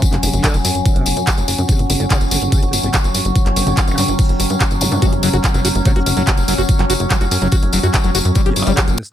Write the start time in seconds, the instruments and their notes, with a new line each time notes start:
Already playing: synth drone F#3 C#4, ambient pad C#4 F#4
0.02 kick, closed hi-hat, tambourine
0.13 analog synth bass F#1, clap, closed hi-hat
0.23 analog synth bass F#1, open hi-hat, tambourine
0.33 analog synth bass F#1, closed hi-hat, tambourine
0.44 kick, clap, closed hi-hat, tambourine
0.54 analog synth bass F#1, closed hi-hat, tambourine
0.65 analog synth bass F#2, open hi-hat, tambourine
0.75 analog synth bass F#1, closed hi-hat, tambourine
0.85 kick, closed hi-hat, tambourine
0.96 analog synth bass F#1, closed hi-hat
1.06 analog synth bass F#1, open hi-hat, tambourine
1.17 analog synth bass F#2, closed hi-hat, tambourine
1.27 kick, clap, closed hi-hat, tambourine
1.38 analog synth bass F#1, closed hi-hat, tambourine
1.48 analog synth bass F#1, open hi-hat, tambourine
1.58 analog synth bass F#2, closed hi-hat, tambourine
1.69 ambient pad D3, kick, closed hi-hat, tambourine
1.79 analog synth bass G1, closed hi-hat
1.90 analog synth bass G1, open hi-hat, tambourine
2.00 analog synth bass G1, closed hi-hat, tambourine
2.10 kick, clap, closed hi-hat, tambourine
2.21 analog synth bass G1, closed hi-hat, tambourine
2.31 analog synth bass G1, open hi-hat, tambourine
2.42 analog synth bass G1, closed hi-hat, tambourine
2.52 kick, closed hi-hat, tambourine
2.63 analog synth bass G1, closed hi-hat
2.73 analog synth bass G1, open hi-hat, tambourine
2.83 analog synth bass G1, closed hi-hat, tambourine
2.93 kick, clap, closed hi-hat, tambourine
2.99 ambient pad G5
3.04 analog synth bass G1, closed hi-hat, tambourine
3.14 analog synth bass G1, open hi-hat, tambourine
3.25 analog synth bass G1, closed hi-hat, tambourine
3.36 kick, closed hi-hat, tambourine
3.46 analog synth bass G1, clap, closed hi-hat
3.56 analog synth bass G1, open hi-hat, tambourine
3.67 analog synth bass G1, closed hi-hat, tambourine
3.77 kick, clap, closed hi-hat, tambourine
3.88 analog synth bass G1, closed hi-hat, tambourine
3.98 analog synth bass G2, open hi-hat, tambourine
4.08 analog synth bass G1, closed hi-hat, tambourine
4.19 kick, closed hi-hat, tambourine
4.29 analog synth bass G1, closed hi-hat
4.40 analog synth bass G1, open hi-hat, tambourine
4.50 analog synth bass G2, closed hi-hat, tambourine
4.61 kick, clap, closed hi-hat, tambourine
4.71 analog synth bass G1, closed hi-hat, tambourine
4.81 analog synth bass G1, open hi-hat, tambourine, zap
4.92 analog synth bass G2, closed hi-hat, tambourine
5.02 ambient pad C#4, acid bass F#4, kick, closed hi-hat, tambourine
5.13 analog synth bass F#1, closed hi-hat
5.23 analog synth bass F#1, acid bass F#3, open hi-hat, tambourine
5.33 analog synth bass F#1, acid bass F#4, closed hi-hat, tambourine
5.44 kick, clap, closed hi-hat, tambourine
5.54 analog synth bass F#1, acid bass F#3, ambient pad F#5, closed hi-hat, tambourine
5.62 analog synth bass F#1, ambient pad F#4, acid bass F#4, open hi-hat, tambourine
5.75 analog synth bass F#1, closed hi-hat, tambourine
5.85 acid bass F#3, kick, closed hi-hat, tambourine
5.96 analog synth bass F#1, acid bass F#4, closed hi-hat
6.06 analog synth bass F#1, open hi-hat, tambourine
6.17 analog synth bass F#1, acid bass F#3, closed hi-hat, tambourine
6.27 acid bass F#4, kick, clap, closed hi-hat, tambourine
6.37 analog synth bass F#1, closed hi-hat, tambourine
6.48 analog synth bass F#1, acid bass F#3, open hi-hat, tambourine
6.58 analog synth bass F#1, acid bass F#4, closed hi-hat, tambourine
6.69 kick, closed hi-hat, tambourine
6.79 analog synth bass F#1, acid bass F#3, clap, closed hi-hat
6.90 analog synth bass F#1, acid bass F#4, open hi-hat, tambourine
7.00 analog synth bass F#1, closed hi-hat, tambourine
7.10 acid bass F#3, kick, clap, closed hi-hat, tambourine
7.21 analog synth bass F#1, acid bass F#4, closed hi-hat, tambourine
7.31 analog synth bass F#2, open hi-hat, tambourine
7.42 analog synth bass F#1, acid bass F#3, closed hi-hat, tambourine
7.52 acid bass F#4, kick, closed hi-hat, tambourine
7.63 analog synth bass F#1, closed hi-hat
7.73 analog synth bass F#1, acid bass F#3, open hi-hat, tambourine
7.83 analog synth bass F#2, acid bass F#4, closed hi-hat, tambourine
7.93 kick, clap, closed hi-hat, tambourine
8.04 analog synth bass F#1, acid bass F#3, closed hi-hat, tambourine
8.15 analog synth bass F#1, acid bass F#4, open hi-hat, tambourine
8.25 analog synth bass F#2, closed hi-hat, tambourine
8.35 ambient pad D3, acid bass G3, kick, closed hi-hat, tambourine
8.46 analog synth bass G1, acid bass G4, closed hi-hat
8.56 analog synth bass G1, open hi-hat, tambourine
8.67 analog synth bass G1, acid bass G3, closed hi-hat, tambourine
8.77 acid bass G4, kick, clap, closed hi-hat, tambourine
8.88 analog synth bass G1, closed hi-hat, tambourine